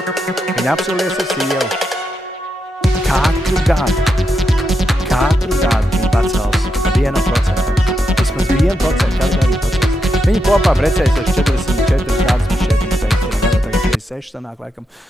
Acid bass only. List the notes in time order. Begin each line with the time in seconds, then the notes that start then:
0.07 F#3
0.27 F#3
0.48 F#3
0.58 F#3
0.79 F#3
0.89 F#3
1.09 F#3
1.30 F#3
1.40 F#3
1.71 F#3
1.81 F#3
2.84 F#3
2.94 F#3
3.15 F#3
3.25 F#3
3.46 F#3
3.56 F#3
3.77 F#3
3.87 F#3
4.07 F#3
4.18 F#3
4.38 F#3
4.48 F#3
4.69 F#3
4.79 F#3
5.00 F#3
5.10 F#3
5.31 F#3
5.41 F#3
5.62 F#3
5.72 F#3
5.92 F#3
6.03 F#3
6.23 F#3
6.33 F#3
6.54 F#3
6.64 F#3
6.85 F#3
6.95 F#3
7.16 F#3
7.26 F#3
7.46 F#3
7.57 F#3
7.77 F#3
7.87 F#3
8.08 F#3
8.18 F#3
8.39 F#3
8.49 F#3
8.70 F#3
8.80 G3
9.00 F#3
9.11 F#3
9.21 F#3
9.31 F#3
9.42 F#3
9.52 F#3
9.72 F#3
9.83 F#3
10.03 F#3
10.14 F#3
10.34 F#3
10.44 F#3
10.65 F#3
10.75 F#3
10.96 F#3
11.06 F#3
11.27 F#3
11.37 F#3
11.57 F#3
11.68 F#3
11.88 F#3
11.98 F#3
12.19 F#3
12.29 F#3
12.50 F#3
12.60 F#3
12.81 F#3
12.91 F#3
13.11 F#3
13.22 F#3
13.42 F#3
13.53 F#3
13.73 F#3
13.83 F#3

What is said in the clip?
Viņa apsolījās ar sievu. Katru gadu, katru gadu viņa pacels pa vienam procentam. Vismaz 1% katru gadu viņa pacels. Viņi kopā precējušies 44 gadus, man šķiet, viņš teica, tajā gadā tagad 46 sanāk, laikam.